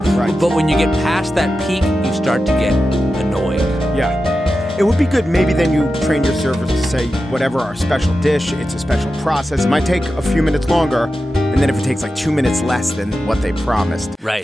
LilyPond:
<<
  \new Staff \with { instrumentName = "Grand piano" } { \time 4/4 \key bes \major \tempo 4 = 135 r4 <bes' f'' g'' bes''>8 <ees' g' bes' ees''>4 r8 f''8 d''8 | ees''8 g'8 c''8 ees''8 d''8 f'8 a'8 c''8 | <des'' d''>8 ees''8 f''8 ees''8 d''4 r4 | ees''8 g'8 bes'8 ees''4 r4. |
r1 | r1 | r1 | r1 | }
  \new Staff \with { instrumentName = "Grand piano" } { \time 4/4 \key bes \major <f g d'>8 r2. r8 | <g a ees'>8 r4. <g a ees'>8 r4. | <d a c'>4. r2 r8 | <ees bes>2 <a ees'>8 r4. |
r1 | r1 | r1 | r1 | }
  \new Staff \with { instrumentName = "Nylon-string guitar" } { \time 4/4 \key bes \major << { <g d' f'>4 r8 <g d' f'>4. <g d' f'>4 | <c' ees' a'>4. <c' ees' a'>4. <c' ees' a'>8 r8 | <f a d'>4. <f a d'>4. <f a d'>8 r8 | <bes ees' g'>4 r8 <a ees'>4. <a ees' ges'>8 r8 |
<f a d'>4. <f a d'>4. <f a d'>4 | <aes c' f'>4 r8 <g ces' f'>4. <g ces' f'>4 | <bes ees' g'>4. <bes ees' g'>4. <bes ees' g'>4 | <c' ees' aes'>4 r8 <aes c' d'>4. <aes c' d'>4 | } \\ { ees2 bes,2 | f2 c2 | bes,2 f,2 | c2 f2 |
bes,2 f,2 | d2 des2 | c2 g,2 | f2 bes,2 | } >> }
  \new Staff \with { instrumentName = "Upright bass" } { \clef bass \time 4/4 \key bes \major ees,4. bes,,8 bes,,4 ees,4 | f,4. c,8 c,4 c,4 | bes,,4. f,8 f,4 f,4 | c,4. ees,8 f,4 c,4 |
bes,,4. f,8 f,4 des,4 | d,4. aes,8 des,4 aes,,4 | c,4. g,8 g,4 g,4 | f,4. c,8 bes,,4 f,4 | }
  \new DrumStaff \with { instrumentName = "Drums" } \drummode { \time 4/4 <bd ss sn>8 sn8 sn8 <bd sn>8 <bd ss sn>8 sn8 sn8 <bd sn>8 | <bd ss sn>8 sn8 <ss sn>8 <bd sn>8 <bd sn>8 <ss sn>8 sn8 <bd sn>8 | <bd ss sn>8 sn8 sn8 <bd sn>8 <bd ss sn>8 sn8 sn8 <bd sn>8 | \tuplet 3/2 { <bd tommh>8 r8 tommh8 r8 sn8 r8 <bd sn>8 sn8 toml8 sn8 tomfh8 sn8 } |
<bd ss sn>8 sn8 sn8 <bd sn>8 <bd ss sn>8 sn8 sn8 <bd sn>8 | <bd ss sn>8 sn8 <ss sn>8 <bd sn>8 <bd sn>8 <ss sn>8 sn8 <bd sn>8 | <bd ss sn>8 sn8 sn8 <bd sn>8 <bd ss sn>8 sn8 sn8 <bd sn>8 | <bd ss sn>8 sn8 <ss sn>8 <bd sn>8 <bd sn>8 <ss sn>8 sn8 <bd sn>8 | }
>>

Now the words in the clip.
Mm. Right. But, but when you get past that peak, you start to get annoyed. Yeah. It would be good. Maybe then you train your servers to say, whatever our special dish, it's a special process. It might take a few minutes longer. And then if it takes like two minutes less than what they promised, Right.